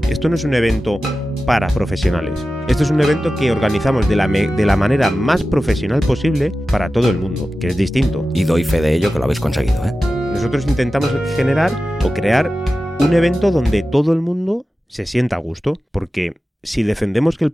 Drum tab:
HH |xxxxxx|xxxxxx|xxxxxx|xxxxxx|
SD |---r--|---r--|---r--|---r--|
BD |o-o--o|o-o---|o-o--o|o-o---|

HH |xxxxxx|xxxxxx|xxxxxx|
SD |---r--|---r--|---r--|
BD |o-o--o|o-o---|o-o--o|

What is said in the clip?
Esto no es un evento para profesionales. Esto es un evento que organizamos de la, de la manera más profesional posible para todo el mundo, que es distinto. Y doy fe de ello que lo habéis conseguido, ¿eh? Nosotros intentamos generar o crear un evento donde todo el mundo se sienta a gusto, porque si defendemos que el